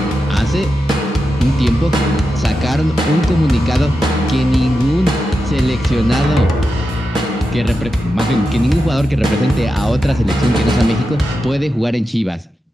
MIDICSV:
0, 0, Header, 1, 3, 480
1, 0, Start_track
1, 0, Tempo, 521739
1, 341, Time_signature, 4, 2, 24, 8
1, 11155, End_track
2, 0, Start_track
2, 0, Title_t, "Fingered electric bass"
2, 0, Program_c, 0, 33
2, 99, Note_on_c, 0, 37, 104
2, 493, Note_off_c, 0, 37, 0
2, 578, Note_on_c, 0, 37, 112
2, 874, Note_off_c, 0, 37, 0
2, 1058, Note_on_c, 0, 37, 111
2, 1256, Note_off_c, 0, 37, 0
2, 1298, Note_on_c, 0, 37, 109
2, 1496, Note_off_c, 0, 37, 0
2, 1538, Note_on_c, 0, 37, 88
2, 1736, Note_off_c, 0, 37, 0
2, 1773, Note_on_c, 0, 37, 104
2, 1973, Note_off_c, 0, 37, 0
2, 2015, Note_on_c, 0, 37, 96
2, 2214, Note_off_c, 0, 37, 0
2, 2254, Note_on_c, 0, 39, 110
2, 2453, Note_off_c, 0, 39, 0
2, 2499, Note_on_c, 0, 39, 103
2, 2795, Note_off_c, 0, 39, 0
2, 2975, Note_on_c, 0, 39, 102
2, 3174, Note_off_c, 0, 39, 0
2, 3215, Note_on_c, 0, 39, 104
2, 3414, Note_off_c, 0, 39, 0
2, 3457, Note_on_c, 0, 39, 91
2, 3655, Note_off_c, 0, 39, 0
2, 3700, Note_on_c, 0, 39, 114
2, 3942, Note_off_c, 0, 39, 0
2, 3942, Note_on_c, 0, 36, 94
2, 4334, Note_off_c, 0, 36, 0
2, 4421, Note_on_c, 0, 36, 116
2, 4716, Note_off_c, 0, 36, 0
2, 4899, Note_on_c, 0, 36, 96
2, 5096, Note_off_c, 0, 36, 0
2, 5138, Note_on_c, 0, 36, 112
2, 5336, Note_off_c, 0, 36, 0
2, 5378, Note_on_c, 0, 36, 90
2, 5576, Note_off_c, 0, 36, 0
2, 5616, Note_on_c, 0, 36, 103
2, 5814, Note_off_c, 0, 36, 0
2, 5858, Note_on_c, 0, 36, 96
2, 6056, Note_off_c, 0, 36, 0
2, 6096, Note_on_c, 0, 34, 93
2, 6294, Note_off_c, 0, 34, 0
2, 6337, Note_on_c, 0, 34, 107
2, 6634, Note_off_c, 0, 34, 0
2, 6817, Note_on_c, 0, 34, 82
2, 7015, Note_off_c, 0, 34, 0
2, 7058, Note_on_c, 0, 34, 92
2, 7256, Note_off_c, 0, 34, 0
2, 7300, Note_on_c, 0, 34, 80
2, 7497, Note_off_c, 0, 34, 0
2, 7539, Note_on_c, 0, 34, 86
2, 7737, Note_off_c, 0, 34, 0
2, 7776, Note_on_c, 0, 37, 90
2, 8172, Note_off_c, 0, 37, 0
2, 8262, Note_on_c, 0, 37, 99
2, 8557, Note_off_c, 0, 37, 0
2, 8740, Note_on_c, 0, 37, 98
2, 8938, Note_off_c, 0, 37, 0
2, 8980, Note_on_c, 0, 37, 99
2, 9177, Note_off_c, 0, 37, 0
2, 9223, Note_on_c, 0, 37, 85
2, 9419, Note_off_c, 0, 37, 0
2, 9459, Note_on_c, 0, 37, 111
2, 9657, Note_off_c, 0, 37, 0
2, 9699, Note_on_c, 0, 37, 93
2, 9897, Note_off_c, 0, 37, 0
2, 9941, Note_on_c, 0, 34, 96
2, 10075, Note_off_c, 0, 34, 0
2, 10299, Note_on_c, 0, 34, 91
2, 10523, Note_off_c, 0, 34, 0
2, 11155, End_track
3, 0, Start_track
3, 0, Title_t, "Drums"
3, 100, Note_on_c, 9, 51, 63
3, 192, Note_off_c, 9, 51, 0
3, 339, Note_on_c, 9, 51, 78
3, 340, Note_on_c, 9, 36, 127
3, 431, Note_off_c, 9, 51, 0
3, 432, Note_off_c, 9, 36, 0
3, 581, Note_on_c, 9, 51, 46
3, 673, Note_off_c, 9, 51, 0
3, 819, Note_on_c, 9, 51, 72
3, 823, Note_on_c, 9, 38, 127
3, 911, Note_off_c, 9, 51, 0
3, 915, Note_off_c, 9, 38, 0
3, 1059, Note_on_c, 9, 36, 98
3, 1063, Note_on_c, 9, 51, 62
3, 1151, Note_off_c, 9, 36, 0
3, 1155, Note_off_c, 9, 51, 0
3, 1299, Note_on_c, 9, 36, 89
3, 1300, Note_on_c, 9, 51, 85
3, 1391, Note_off_c, 9, 36, 0
3, 1392, Note_off_c, 9, 51, 0
3, 1533, Note_on_c, 9, 51, 62
3, 1539, Note_on_c, 9, 36, 103
3, 1625, Note_off_c, 9, 51, 0
3, 1631, Note_off_c, 9, 36, 0
3, 1775, Note_on_c, 9, 51, 76
3, 1778, Note_on_c, 9, 38, 113
3, 1867, Note_off_c, 9, 51, 0
3, 1870, Note_off_c, 9, 38, 0
3, 2013, Note_on_c, 9, 51, 58
3, 2015, Note_on_c, 9, 36, 100
3, 2105, Note_off_c, 9, 51, 0
3, 2107, Note_off_c, 9, 36, 0
3, 2254, Note_on_c, 9, 51, 84
3, 2256, Note_on_c, 9, 36, 127
3, 2346, Note_off_c, 9, 51, 0
3, 2348, Note_off_c, 9, 36, 0
3, 2496, Note_on_c, 9, 51, 49
3, 2588, Note_off_c, 9, 51, 0
3, 2736, Note_on_c, 9, 51, 74
3, 2740, Note_on_c, 9, 38, 118
3, 2828, Note_off_c, 9, 51, 0
3, 2832, Note_off_c, 9, 38, 0
3, 2976, Note_on_c, 9, 36, 94
3, 2978, Note_on_c, 9, 51, 59
3, 3068, Note_off_c, 9, 36, 0
3, 3070, Note_off_c, 9, 51, 0
3, 3217, Note_on_c, 9, 36, 97
3, 3217, Note_on_c, 9, 51, 79
3, 3309, Note_off_c, 9, 36, 0
3, 3309, Note_off_c, 9, 51, 0
3, 3451, Note_on_c, 9, 51, 62
3, 3458, Note_on_c, 9, 36, 100
3, 3543, Note_off_c, 9, 51, 0
3, 3550, Note_off_c, 9, 36, 0
3, 3695, Note_on_c, 9, 51, 68
3, 3698, Note_on_c, 9, 38, 118
3, 3787, Note_off_c, 9, 51, 0
3, 3790, Note_off_c, 9, 38, 0
3, 3940, Note_on_c, 9, 51, 60
3, 4032, Note_off_c, 9, 51, 0
3, 4179, Note_on_c, 9, 36, 127
3, 4179, Note_on_c, 9, 51, 76
3, 4271, Note_off_c, 9, 36, 0
3, 4271, Note_off_c, 9, 51, 0
3, 4420, Note_on_c, 9, 51, 50
3, 4512, Note_off_c, 9, 51, 0
3, 4659, Note_on_c, 9, 51, 69
3, 4663, Note_on_c, 9, 38, 120
3, 4751, Note_off_c, 9, 51, 0
3, 4755, Note_off_c, 9, 38, 0
3, 4899, Note_on_c, 9, 36, 103
3, 4907, Note_on_c, 9, 51, 65
3, 4991, Note_off_c, 9, 36, 0
3, 4999, Note_off_c, 9, 51, 0
3, 5140, Note_on_c, 9, 36, 96
3, 5143, Note_on_c, 9, 51, 77
3, 5232, Note_off_c, 9, 36, 0
3, 5235, Note_off_c, 9, 51, 0
3, 5376, Note_on_c, 9, 51, 63
3, 5380, Note_on_c, 9, 36, 102
3, 5468, Note_off_c, 9, 51, 0
3, 5472, Note_off_c, 9, 36, 0
3, 5625, Note_on_c, 9, 38, 61
3, 5717, Note_off_c, 9, 38, 0
3, 5740, Note_on_c, 9, 48, 62
3, 5832, Note_off_c, 9, 48, 0
3, 5858, Note_on_c, 9, 45, 91
3, 5950, Note_off_c, 9, 45, 0
3, 5976, Note_on_c, 9, 43, 100
3, 6068, Note_off_c, 9, 43, 0
3, 6097, Note_on_c, 9, 36, 116
3, 6097, Note_on_c, 9, 49, 89
3, 6189, Note_off_c, 9, 36, 0
3, 6189, Note_off_c, 9, 49, 0
3, 6336, Note_on_c, 9, 42, 57
3, 6428, Note_off_c, 9, 42, 0
3, 6578, Note_on_c, 9, 42, 74
3, 6582, Note_on_c, 9, 38, 111
3, 6670, Note_off_c, 9, 42, 0
3, 6674, Note_off_c, 9, 38, 0
3, 6818, Note_on_c, 9, 36, 89
3, 6821, Note_on_c, 9, 42, 67
3, 6910, Note_off_c, 9, 36, 0
3, 6913, Note_off_c, 9, 42, 0
3, 7058, Note_on_c, 9, 42, 93
3, 7060, Note_on_c, 9, 36, 91
3, 7150, Note_off_c, 9, 42, 0
3, 7152, Note_off_c, 9, 36, 0
3, 7293, Note_on_c, 9, 42, 68
3, 7301, Note_on_c, 9, 36, 95
3, 7385, Note_off_c, 9, 42, 0
3, 7393, Note_off_c, 9, 36, 0
3, 7536, Note_on_c, 9, 42, 87
3, 7539, Note_on_c, 9, 38, 104
3, 7628, Note_off_c, 9, 42, 0
3, 7631, Note_off_c, 9, 38, 0
3, 7778, Note_on_c, 9, 46, 76
3, 7870, Note_off_c, 9, 46, 0
3, 8016, Note_on_c, 9, 42, 89
3, 8020, Note_on_c, 9, 36, 127
3, 8108, Note_off_c, 9, 42, 0
3, 8112, Note_off_c, 9, 36, 0
3, 8261, Note_on_c, 9, 42, 55
3, 8353, Note_off_c, 9, 42, 0
3, 8496, Note_on_c, 9, 42, 82
3, 8500, Note_on_c, 9, 38, 123
3, 8588, Note_off_c, 9, 42, 0
3, 8592, Note_off_c, 9, 38, 0
3, 8740, Note_on_c, 9, 36, 92
3, 8742, Note_on_c, 9, 42, 73
3, 8832, Note_off_c, 9, 36, 0
3, 8834, Note_off_c, 9, 42, 0
3, 8980, Note_on_c, 9, 42, 96
3, 8982, Note_on_c, 9, 36, 93
3, 9072, Note_off_c, 9, 42, 0
3, 9074, Note_off_c, 9, 36, 0
3, 9217, Note_on_c, 9, 42, 70
3, 9224, Note_on_c, 9, 36, 94
3, 9309, Note_off_c, 9, 42, 0
3, 9316, Note_off_c, 9, 36, 0
3, 9464, Note_on_c, 9, 38, 60
3, 9556, Note_off_c, 9, 38, 0
3, 9584, Note_on_c, 9, 38, 54
3, 9676, Note_off_c, 9, 38, 0
3, 9701, Note_on_c, 9, 38, 87
3, 9793, Note_off_c, 9, 38, 0
3, 9823, Note_on_c, 9, 38, 88
3, 9915, Note_off_c, 9, 38, 0
3, 9941, Note_on_c, 9, 36, 111
3, 9943, Note_on_c, 9, 38, 94
3, 10033, Note_off_c, 9, 36, 0
3, 10035, Note_off_c, 9, 38, 0
3, 10300, Note_on_c, 9, 49, 82
3, 10301, Note_on_c, 9, 36, 106
3, 10392, Note_off_c, 9, 49, 0
3, 10393, Note_off_c, 9, 36, 0
3, 11155, End_track
0, 0, End_of_file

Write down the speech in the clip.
hace un tiempo sacaron un comunicado que ningún seleccionado que más bien que ningún jugador que represente a otra selección que no sea México puede jugar en Chivas.